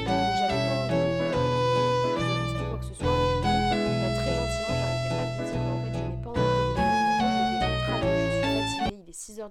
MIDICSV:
0, 0, Header, 1, 6, 480
1, 0, Start_track
1, 0, Tempo, 417827
1, 1535, Time_signature, 4, 2, 24, 8
1, 10219, End_track
2, 0, Start_track
2, 0, Title_t, "Fiddle"
2, 0, Program_c, 0, 110
2, 85, Note_on_c, 0, 78, 96
2, 563, Note_on_c, 0, 76, 95
2, 580, Note_off_c, 0, 78, 0
2, 1038, Note_off_c, 0, 76, 0
2, 1045, Note_on_c, 0, 73, 89
2, 1522, Note_on_c, 0, 71, 97
2, 1539, Note_off_c, 0, 73, 0
2, 2490, Note_off_c, 0, 71, 0
2, 2497, Note_on_c, 0, 74, 79
2, 2943, Note_off_c, 0, 74, 0
2, 3480, Note_on_c, 0, 71, 98
2, 3916, Note_off_c, 0, 71, 0
2, 3953, Note_on_c, 0, 78, 97
2, 4274, Note_on_c, 0, 76, 93
2, 4291, Note_off_c, 0, 78, 0
2, 6829, Note_off_c, 0, 76, 0
2, 7296, Note_on_c, 0, 71, 89
2, 7743, Note_off_c, 0, 71, 0
2, 7778, Note_on_c, 0, 80, 98
2, 8271, Note_on_c, 0, 78, 103
2, 8288, Note_off_c, 0, 80, 0
2, 8747, Note_on_c, 0, 75, 86
2, 8764, Note_off_c, 0, 78, 0
2, 9221, Note_off_c, 0, 75, 0
2, 9226, Note_on_c, 0, 73, 98
2, 9693, Note_on_c, 0, 81, 95
2, 9710, Note_off_c, 0, 73, 0
2, 10107, Note_off_c, 0, 81, 0
2, 10114, Note_on_c, 0, 78, 72
2, 10170, Note_on_c, 0, 79, 100
2, 10187, Note_off_c, 0, 78, 0
2, 10219, Note_off_c, 0, 79, 0
2, 10219, End_track
3, 0, Start_track
3, 0, Title_t, "Upright piano"
3, 0, Program_c, 1, 0
3, 1371, Note_on_c, 1, 56, 63
3, 1371, Note_on_c, 1, 59, 63
3, 1373, Note_on_c, 1, 64, 78
3, 1375, Note_on_c, 1, 62, 65
3, 1519, Note_off_c, 1, 56, 0
3, 1519, Note_off_c, 1, 59, 0
3, 1521, Note_off_c, 1, 64, 0
3, 1522, Note_off_c, 1, 62, 0
3, 2338, Note_on_c, 1, 59, 63
3, 2341, Note_on_c, 1, 56, 66
3, 2341, Note_on_c, 1, 62, 62
3, 2342, Note_on_c, 1, 64, 77
3, 2484, Note_off_c, 1, 59, 0
3, 2485, Note_off_c, 1, 56, 0
3, 2485, Note_off_c, 1, 62, 0
3, 2486, Note_off_c, 1, 64, 0
3, 4251, Note_on_c, 1, 59, 69
3, 4253, Note_on_c, 1, 56, 76
3, 4255, Note_on_c, 1, 62, 65
3, 4258, Note_on_c, 1, 64, 81
3, 4401, Note_off_c, 1, 59, 0
3, 4402, Note_off_c, 1, 56, 0
3, 4403, Note_off_c, 1, 62, 0
3, 4405, Note_off_c, 1, 64, 0
3, 6180, Note_on_c, 1, 56, 64
3, 6185, Note_on_c, 1, 59, 55
3, 6187, Note_on_c, 1, 62, 55
3, 6188, Note_on_c, 1, 64, 65
3, 6789, Note_off_c, 1, 56, 0
3, 6791, Note_off_c, 1, 59, 0
3, 6793, Note_off_c, 1, 62, 0
3, 6793, Note_off_c, 1, 64, 0
3, 7295, Note_on_c, 1, 57, 58
3, 7297, Note_on_c, 1, 63, 57
3, 7299, Note_on_c, 1, 59, 49
3, 7299, Note_on_c, 1, 66, 69
3, 7578, Note_off_c, 1, 57, 0
3, 7579, Note_off_c, 1, 63, 0
3, 7580, Note_off_c, 1, 66, 0
3, 7581, Note_off_c, 1, 59, 0
3, 9043, Note_on_c, 1, 57, 68
3, 9047, Note_on_c, 1, 61, 62
3, 9049, Note_on_c, 1, 64, 65
3, 9052, Note_on_c, 1, 67, 75
3, 9196, Note_off_c, 1, 57, 0
3, 9198, Note_off_c, 1, 61, 0
3, 9199, Note_off_c, 1, 64, 0
3, 9201, Note_off_c, 1, 67, 0
3, 10219, End_track
4, 0, Start_track
4, 0, Title_t, "Steel-string acoustic guitar"
4, 0, Program_c, 2, 25
4, 88, Note_on_c, 2, 52, 66
4, 93, Note_on_c, 2, 55, 65
4, 96, Note_on_c, 2, 61, 76
4, 99, Note_on_c, 2, 64, 72
4, 101, Note_on_c, 2, 69, 75
4, 225, Note_off_c, 2, 52, 0
4, 227, Note_off_c, 2, 55, 0
4, 229, Note_off_c, 2, 61, 0
4, 231, Note_off_c, 2, 64, 0
4, 231, Note_off_c, 2, 69, 0
4, 563, Note_on_c, 2, 52, 48
4, 564, Note_on_c, 2, 55, 57
4, 571, Note_on_c, 2, 61, 55
4, 571, Note_on_c, 2, 64, 59
4, 578, Note_on_c, 2, 69, 57
4, 822, Note_off_c, 2, 52, 0
4, 823, Note_off_c, 2, 55, 0
4, 826, Note_off_c, 2, 61, 0
4, 827, Note_off_c, 2, 64, 0
4, 830, Note_off_c, 2, 69, 0
4, 1039, Note_on_c, 2, 52, 60
4, 1044, Note_on_c, 2, 55, 68
4, 1047, Note_on_c, 2, 61, 62
4, 1047, Note_on_c, 2, 64, 72
4, 1050, Note_on_c, 2, 69, 66
4, 1181, Note_off_c, 2, 52, 0
4, 1184, Note_off_c, 2, 55, 0
4, 1185, Note_off_c, 2, 61, 0
4, 1185, Note_off_c, 2, 64, 0
4, 1187, Note_off_c, 2, 69, 0
4, 1524, Note_on_c, 2, 52, 60
4, 1524, Note_on_c, 2, 59, 57
4, 1534, Note_on_c, 2, 62, 67
4, 1537, Note_on_c, 2, 68, 64
4, 1784, Note_off_c, 2, 52, 0
4, 1784, Note_off_c, 2, 59, 0
4, 1789, Note_off_c, 2, 62, 0
4, 1790, Note_off_c, 2, 68, 0
4, 2007, Note_on_c, 2, 52, 71
4, 2014, Note_on_c, 2, 59, 72
4, 2018, Note_on_c, 2, 62, 76
4, 2019, Note_on_c, 2, 68, 81
4, 2146, Note_off_c, 2, 52, 0
4, 2149, Note_off_c, 2, 59, 0
4, 2151, Note_off_c, 2, 62, 0
4, 2152, Note_off_c, 2, 68, 0
4, 2497, Note_on_c, 2, 52, 55
4, 2502, Note_on_c, 2, 59, 51
4, 2508, Note_on_c, 2, 62, 55
4, 2510, Note_on_c, 2, 68, 51
4, 2751, Note_off_c, 2, 52, 0
4, 2753, Note_off_c, 2, 59, 0
4, 2756, Note_off_c, 2, 62, 0
4, 2757, Note_off_c, 2, 68, 0
4, 2960, Note_on_c, 2, 52, 68
4, 2969, Note_on_c, 2, 59, 63
4, 2973, Note_on_c, 2, 62, 66
4, 2978, Note_on_c, 2, 68, 75
4, 3103, Note_off_c, 2, 52, 0
4, 3107, Note_off_c, 2, 59, 0
4, 3109, Note_off_c, 2, 62, 0
4, 3112, Note_off_c, 2, 68, 0
4, 3437, Note_on_c, 2, 52, 60
4, 3444, Note_on_c, 2, 59, 60
4, 3448, Note_on_c, 2, 62, 63
4, 3451, Note_on_c, 2, 68, 63
4, 3701, Note_off_c, 2, 52, 0
4, 3705, Note_off_c, 2, 59, 0
4, 3707, Note_off_c, 2, 62, 0
4, 3708, Note_off_c, 2, 68, 0
4, 3935, Note_on_c, 2, 52, 65
4, 3937, Note_on_c, 2, 59, 76
4, 3942, Note_on_c, 2, 62, 73
4, 3949, Note_on_c, 2, 68, 71
4, 4071, Note_off_c, 2, 52, 0
4, 4072, Note_off_c, 2, 59, 0
4, 4074, Note_off_c, 2, 62, 0
4, 4078, Note_off_c, 2, 68, 0
4, 4421, Note_on_c, 2, 52, 53
4, 4426, Note_on_c, 2, 59, 52
4, 4430, Note_on_c, 2, 62, 55
4, 4431, Note_on_c, 2, 68, 57
4, 4673, Note_off_c, 2, 52, 0
4, 4676, Note_off_c, 2, 59, 0
4, 4678, Note_off_c, 2, 62, 0
4, 4679, Note_off_c, 2, 68, 0
4, 4897, Note_on_c, 2, 52, 65
4, 4897, Note_on_c, 2, 59, 72
4, 4900, Note_on_c, 2, 62, 72
4, 4909, Note_on_c, 2, 68, 69
4, 5032, Note_off_c, 2, 52, 0
4, 5032, Note_off_c, 2, 59, 0
4, 5033, Note_off_c, 2, 62, 0
4, 5038, Note_off_c, 2, 68, 0
4, 5379, Note_on_c, 2, 59, 60
4, 5380, Note_on_c, 2, 52, 62
4, 5384, Note_on_c, 2, 62, 63
4, 5389, Note_on_c, 2, 68, 63
4, 5633, Note_off_c, 2, 52, 0
4, 5633, Note_off_c, 2, 59, 0
4, 5635, Note_off_c, 2, 62, 0
4, 5638, Note_off_c, 2, 68, 0
4, 5857, Note_on_c, 2, 52, 66
4, 5861, Note_on_c, 2, 59, 68
4, 5865, Note_on_c, 2, 62, 76
4, 5867, Note_on_c, 2, 68, 70
4, 5992, Note_off_c, 2, 52, 0
4, 5994, Note_off_c, 2, 59, 0
4, 5996, Note_off_c, 2, 62, 0
4, 5997, Note_off_c, 2, 68, 0
4, 6337, Note_on_c, 2, 52, 55
4, 6347, Note_on_c, 2, 59, 53
4, 6351, Note_on_c, 2, 62, 52
4, 6356, Note_on_c, 2, 68, 61
4, 6591, Note_off_c, 2, 52, 0
4, 6597, Note_off_c, 2, 59, 0
4, 6598, Note_off_c, 2, 62, 0
4, 6601, Note_off_c, 2, 68, 0
4, 6818, Note_on_c, 2, 52, 67
4, 6821, Note_on_c, 2, 59, 61
4, 6827, Note_on_c, 2, 62, 70
4, 6828, Note_on_c, 2, 68, 71
4, 6953, Note_off_c, 2, 52, 0
4, 6954, Note_off_c, 2, 59, 0
4, 6957, Note_off_c, 2, 62, 0
4, 6958, Note_off_c, 2, 68, 0
4, 7306, Note_on_c, 2, 47, 57
4, 7311, Note_on_c, 2, 54, 56
4, 7312, Note_on_c, 2, 57, 60
4, 7316, Note_on_c, 2, 63, 64
4, 7318, Note_on_c, 2, 66, 59
4, 7556, Note_off_c, 2, 47, 0
4, 7558, Note_off_c, 2, 54, 0
4, 7559, Note_off_c, 2, 57, 0
4, 7561, Note_off_c, 2, 63, 0
4, 7562, Note_off_c, 2, 66, 0
4, 7773, Note_on_c, 2, 47, 63
4, 7773, Note_on_c, 2, 54, 72
4, 7775, Note_on_c, 2, 57, 77
4, 7782, Note_on_c, 2, 63, 66
4, 7783, Note_on_c, 2, 66, 76
4, 7909, Note_off_c, 2, 54, 0
4, 7910, Note_off_c, 2, 47, 0
4, 7911, Note_off_c, 2, 57, 0
4, 7914, Note_off_c, 2, 63, 0
4, 7915, Note_off_c, 2, 66, 0
4, 8248, Note_on_c, 2, 47, 54
4, 8250, Note_on_c, 2, 57, 55
4, 8254, Note_on_c, 2, 54, 60
4, 8257, Note_on_c, 2, 63, 50
4, 8262, Note_on_c, 2, 66, 49
4, 8506, Note_off_c, 2, 47, 0
4, 8508, Note_off_c, 2, 57, 0
4, 8509, Note_off_c, 2, 54, 0
4, 8511, Note_off_c, 2, 63, 0
4, 8513, Note_off_c, 2, 66, 0
4, 8731, Note_on_c, 2, 54, 63
4, 8733, Note_on_c, 2, 47, 68
4, 8738, Note_on_c, 2, 57, 66
4, 8738, Note_on_c, 2, 63, 75
4, 8741, Note_on_c, 2, 66, 74
4, 8868, Note_off_c, 2, 54, 0
4, 8869, Note_off_c, 2, 47, 0
4, 8871, Note_off_c, 2, 63, 0
4, 8872, Note_off_c, 2, 57, 0
4, 8873, Note_off_c, 2, 66, 0
4, 9215, Note_on_c, 2, 52, 57
4, 9222, Note_on_c, 2, 55, 55
4, 9222, Note_on_c, 2, 61, 63
4, 9222, Note_on_c, 2, 64, 67
4, 9225, Note_on_c, 2, 69, 66
4, 9469, Note_off_c, 2, 52, 0
4, 9473, Note_off_c, 2, 55, 0
4, 9473, Note_off_c, 2, 61, 0
4, 9473, Note_off_c, 2, 64, 0
4, 9474, Note_off_c, 2, 69, 0
4, 9682, Note_on_c, 2, 52, 65
4, 9692, Note_on_c, 2, 55, 70
4, 9695, Note_on_c, 2, 64, 67
4, 9695, Note_on_c, 2, 69, 75
4, 9696, Note_on_c, 2, 61, 77
4, 9823, Note_off_c, 2, 52, 0
4, 9828, Note_off_c, 2, 55, 0
4, 9829, Note_off_c, 2, 64, 0
4, 9829, Note_off_c, 2, 69, 0
4, 9830, Note_off_c, 2, 61, 0
4, 10168, Note_on_c, 2, 52, 53
4, 10171, Note_on_c, 2, 55, 51
4, 10176, Note_on_c, 2, 61, 54
4, 10177, Note_on_c, 2, 64, 53
4, 10182, Note_on_c, 2, 69, 55
4, 10219, Note_off_c, 2, 52, 0
4, 10219, Note_off_c, 2, 55, 0
4, 10219, Note_off_c, 2, 61, 0
4, 10219, Note_off_c, 2, 64, 0
4, 10219, Note_off_c, 2, 69, 0
4, 10219, End_track
5, 0, Start_track
5, 0, Title_t, "Hollow-body jazz guitar"
5, 0, Program_c, 3, 26
5, 1512, Note_on_c, 3, 50, 68
5, 2480, Note_off_c, 3, 50, 0
5, 3482, Note_on_c, 3, 50, 68
5, 3917, Note_off_c, 3, 50, 0
5, 3953, Note_on_c, 3, 56, 82
5, 4238, Note_off_c, 3, 56, 0
5, 4272, Note_on_c, 3, 56, 70
5, 6829, Note_off_c, 3, 56, 0
5, 7304, Note_on_c, 3, 51, 69
5, 7747, Note_off_c, 3, 51, 0
5, 10116, Note_on_c, 3, 57, 58
5, 10158, Note_off_c, 3, 57, 0
5, 10172, Note_on_c, 3, 57, 85
5, 10219, Note_off_c, 3, 57, 0
5, 10219, End_track
6, 0, Start_track
6, 0, Title_t, "Upright bass"
6, 0, Program_c, 4, 32
6, 0, Note_on_c, 4, 33, 89
6, 383, Note_off_c, 4, 33, 0
6, 574, Note_on_c, 4, 28, 82
6, 1343, Note_off_c, 4, 28, 0
6, 1541, Note_on_c, 4, 28, 90
6, 2308, Note_off_c, 4, 28, 0
6, 2505, Note_on_c, 4, 35, 80
6, 3270, Note_off_c, 4, 35, 0
6, 3461, Note_on_c, 4, 28, 91
6, 4228, Note_off_c, 4, 28, 0
6, 4426, Note_on_c, 4, 35, 77
6, 5191, Note_off_c, 4, 35, 0
6, 5384, Note_on_c, 4, 28, 85
6, 6149, Note_off_c, 4, 28, 0
6, 6345, Note_on_c, 4, 35, 79
6, 7110, Note_off_c, 4, 35, 0
6, 7301, Note_on_c, 4, 35, 90
6, 7683, Note_off_c, 4, 35, 0
6, 7780, Note_on_c, 4, 39, 85
6, 8187, Note_off_c, 4, 39, 0
6, 8257, Note_on_c, 4, 37, 80
6, 8665, Note_off_c, 4, 37, 0
6, 8732, Note_on_c, 4, 35, 75
6, 9141, Note_off_c, 4, 35, 0
6, 9213, Note_on_c, 4, 33, 91
6, 9981, Note_off_c, 4, 33, 0
6, 10172, Note_on_c, 4, 31, 86
6, 10219, Note_off_c, 4, 31, 0
6, 10219, End_track
0, 0, End_of_file